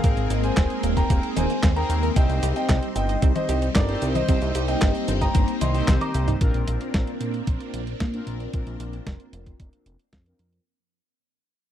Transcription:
Already playing: G#3 A#3 C4 G#4 F5
0.04 G#1 A#3 C4 D#4 G#4 A#4, kick, closed hi-hat, cabasa
0.17 G#1, closed hi-hat, cabasa
0.30 G#1 D#4, closed hi-hat, cabasa
0.44 A#3 C5 G#5, closed hi-hat, cabasa
0.57 D#1 C4, kick, snare, clap, closed hi-hat, cabasa
0.70 closed hi-hat
0.83 D#1 A#3, closed hi-hat, cabasa
0.97 A#4 G5 A#5, kick, closed hi-hat, cabasa
1.10 D#1 A#3, kick, closed hi-hat, cabasa
1.23 closed hi-hat
1.36 D#1 D#4 C5 G#5, closed hi-hat, high tom, cabasa
1.50 A#3, closed hi-hat, cabasa
1.63 D#2 C4, kick, snare, clap, closed hi-hat, cabasa
1.76 C4 D#4 G#4 A#4 G5 A#5, closed hi-hat
1.90 D#2 A#3, closed hi-hat, cabasa
2.03 A#4, closed hi-hat, cabasa
2.16 C2 G3 C4 D#4 G4 C5 D#5 G5, kick, closed hi-hat, cabasa
2.29 C2, closed hi-hat, cabasa
2.43 C2 G4, closed hi-hat, cabasa
2.56 C4 D#5 G5, closed hi-hat, cabasa
2.69 C2 D#4, kick, snare, clap, closed hi-hat, cabasa
2.83 closed hi-hat
2.96 G1 C4 D#5 G5, closed hi-hat, cabasa
3.09 D#5, closed hi-hat, cabasa
3.22 C2 C4, kick, closed hi-hat, cabasa
3.36 C5 D#5, closed hi-hat, high tom
3.49 C2 G4, closed hi-hat, cabasa
3.62 C4, closed hi-hat, cabasa
3.75 G1 D#4 A#4 D5, kick, snare, clap, closed hi-hat, cabasa
3.89 C4 D#4 G4 C5, closed hi-hat
4.02 C2 C4, closed hi-hat, cabasa
4.15 C5 D#5, closed hi-hat, high tom, cabasa
4.28 C2 A#3 C4 D#4 G4 C5, kick, closed hi-hat, cabasa
4.42 C2, closed hi-hat, cabasa
4.55 C2 G4, closed hi-hat, cabasa
4.68 C4 D#5 G5, closed hi-hat, cabasa
4.82 G1 D#4, kick, snare, clap, closed hi-hat, cabasa
4.95 closed hi-hat, cabasa
5.08 G1 C4, closed hi-hat, high tom, cabasa
5.21 D#5 G5 A#5, kick, closed hi-hat, cabasa
5.35 G1 C4, kick, closed hi-hat, cabasa
5.48 closed hi-hat, cabasa
5.61 C2 D#5 G5 C6, closed hi-hat, high tom, cabasa
5.75 C4 D#4 G4 C5, closed hi-hat, cabasa
5.88 C2 C4, kick, snare, clap, closed hi-hat, high tom, cabasa
6.01 D#5 A#5 D6, closed hi-hat, high tom
6.14 C2 G4, closed hi-hat, cabasa
6.28 D#4, closed hi-hat, mid tom, cabasa
6.41 A#1 A#3 C4 D4 F4 A#4, kick, closed hi-hat
6.54 A#1, closed hi-hat
6.68 A#1, closed hi-hat
6.81 closed hi-hat
6.94 A#1, kick, snare, closed hi-hat
7.07 closed hi-hat
7.21 A#2, closed hi-hat
7.34 closed hi-hat
7.47 A#1, kick, closed hi-hat
7.60 closed hi-hat
7.74 A#1, closed hi-hat
7.87 closed hi-hat
8.00 A#2, kick, snare, closed hi-hat
8.14 C4 D4 F4 A#4, closed hi-hat
8.27 A#1, closed hi-hat
8.40 closed hi-hat
8.53 A#1 C4 D4 F4 A#4, kick, closed hi-hat
8.67 A#1, closed hi-hat
8.80 A#1, closed hi-hat
8.93 closed hi-hat
9.07 F1, kick, snare, closed hi-hat
9.20 closed hi-hat
9.33 F1, closed hi-hat
9.46 kick, closed hi-hat
9.60 F1, kick, closed hi-hat
9.73 closed hi-hat
9.86 F1, closed hi-hat
9.99 closed hi-hat
10.13 F2, kick, snare, closed hi-hat
10.26 C4 D4 F4 A#4, closed hi-hat
10.39 F2, closed hi-hat
10.53 closed hi-hat

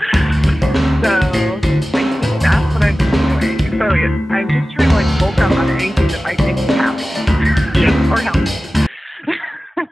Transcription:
0.13 D2 A3 E4 F#4 C5, kick, closed hi-hat
0.31 muted clean electric guitar stroke, closed hi-hat
0.44 muted clean electric guitar stroke, kick, closed hi-hat
0.62 C2 A3 E4 F#4 C5, kick, closed hi-hat
0.74 D2, muted clean electric guitar stroke, snare
1.03 A3 E4 F#4 C5, closed hi-hat
1.22 muted clean electric guitar stroke, kick, closed hi-hat
1.33 A2 A3 E4 F#4 C5, closed hi-hat
1.52 muted clean electric guitar stroke
1.63 D3 A3 E4 F#4 C5, kick, closed hi-hat
1.82 muted clean electric guitar stroke, closed hi-hat
1.94 snare
2.11 muted clean electric guitar stroke, closed hi-hat
2.22 A2 A3 E4 F#4 C5, closed hi-hat
2.39 D#2, muted clean electric guitar stroke, closed hi-hat
2.51 D2 A3 E4 F#4 C5, kick, closed hi-hat
2.70 muted clean electric guitar stroke, closed hi-hat
2.82 muted clean electric guitar stroke, kick, closed hi-hat
2.99 C2 A3 E4 F#4 C5, kick, snare, closed hi-hat
3.11 D2, muted clean electric guitar stroke, snare
3.30 closed hi-hat
3.41 A3 E4 F#4 C5, closed hi-hat
3.59 muted clean electric guitar stroke, kick, closed hi-hat
3.72 A3 E4 F#4 C5, muted slap bass stroke
3.89 D2, muted clean electric guitar stroke
4.00 A3 E4 F#4 C5
4.19 muted clean electric guitar stroke
4.30 A3 E4 F#4 C5
4.49 D3
4.61 muted clean electric guitar stroke
4.78 D#2, muted clean electric guitar stroke, snare
4.90 D2 A3 E4 F#4 C5, kick, crash
5.08 muted clean electric guitar stroke, closed hi-hat
5.20 muted clean electric guitar stroke, kick, closed hi-hat
5.37 C2 A3 E4 F#4 C5, kick, snare, closed hi-hat
5.49 C2 A3 E4 F#4 C5, snare
5.68 closed hi-hat
5.79 muted clean electric guitar stroke, closed hi-hat
5.97 D2 A3 E4 F#4 C5, kick, closed hi-hat
6.09 muted clean electric guitar stroke, closed hi-hat
6.27 muted clean electric guitar stroke, closed hi-hat
6.38 C2 A3 E4 F#4 D5, kick, closed hi-hat
6.56 A3 E4 F#4 C5, closed hi-hat
6.68 A3 E4 F#4 D5, snare
6.86 closed hi-hat
6.97 muted clean electric guitar stroke, open hi-hat
7.15 A3 E4 F#4 D5, closed hi-hat
7.27 D2 A3 E4 F#4 C5, kick, closed hi-hat
7.45 muted clean electric guitar stroke, closed hi-hat
7.57 muted clean electric guitar stroke, kick, closed hi-hat
7.75 F#2 A3 E4 F#4 C5, kick, snare, closed hi-hat
7.86 D2 A3 E4 F#4 C5, snare
8.04 closed hi-hat
8.16 muted clean electric guitar stroke, closed hi-hat
8.34 F#2 A3 E4 F#4 C5, kick, closed hi-hat
8.46 muted clean electric guitar stroke, closed hi-hat
8.64 muted clean electric guitar stroke, closed hi-hat
8.74 D2 A3 E4 F#4 D5, closed hi-hat

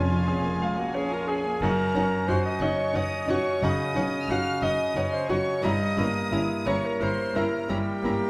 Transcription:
Already playing: F1 F2 C#4 F4 G#4 C#5 F5 G#5
0.11 F4
0.27 C#4 G#4
0.44 A#3
0.60 G#3 F5
0.77 A#3 F#4 F#5
0.94 C#4 G#4 C#5 G#5
1.11 F4 A#4 A#5
1.28 C#4 G#4 G#5
1.45 A#3
1.62 F#1 F#2 C#4 D#4 A#4 F#5 A#5
1.94 F#1 F#2 C#4 D#4 F#5
2.28 F#1 F#2 C#4 D#4 F#4 C5 F#5 C6
2.45 D#5 D#6
2.61 F#1 F#2 C#4 D#4 C#5 D#5 F#5 C#6
2.93 F#1 F#2 C#4 D#4 C#5 D#5 F#5 D#6
3.27 F#1 F#2 C#4 D#4 F#4 C#5 F#5 C#6
3.61 F#1 F#2 C#3 C#4 D#4 D#5 F#5 D#6
3.95 F#1 F#2 C#4 D#4 F#5
4.27 F#1 F#2 C#4 D#4 F#4 F#5 F6
4.31 F5
4.61 F#1 F#2 C#4 D#4 D#5 F#5 D#6
4.95 F#1 F#2 C#4 D#4 C#5 F#5
5.12 C5 C6
5.29 F#1 F#2 C#4 D#4 F#4 C#5 F#5 C#6
5.63 G1 G2 C#4 E4 D#5 A#5 D#6
5.97 G1 G2 A#3 C#4 E4 A#5
6.32 G1 G2 C#4 E4 A#5
6.66 G1 G2 C#4 E4 C#5 A#5 C#6
6.84 A#4 A#5
7.00 G1 G2 C#4 E4 A#4 C5 A#5 C6
7.35 G1 G2 C#4 E4 A#4 A#5
7.69 G1 G2 G3 C#4 E4 G4 G5 A#5
8.03 G1 G2 A#3 C#4 E4 A#5

